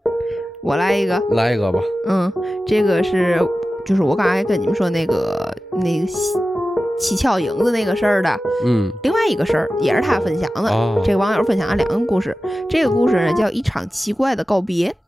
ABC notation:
X:1
M:4/4
L:1/8
Q:1/4=143
K:Bbphr
V:1 name="Grand piano"
B2 z A B A B2 | B2 z G2 A G F | B2 z A B A B2 | B2 z G2 A G F |
B2 z A B A c2 | c2 z A2 B A G | B2 z A B A B2 | B2 z G2 A G F |]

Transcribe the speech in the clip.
我来一个。来一个吧。嗯，这个是就是我刚才跟你们说那个那个七七窍影子那个事儿的嗯，另外一个事儿，也是他分享的。哦，这个网友分享了两个故事，这个故事呢叫一场奇怪的告别。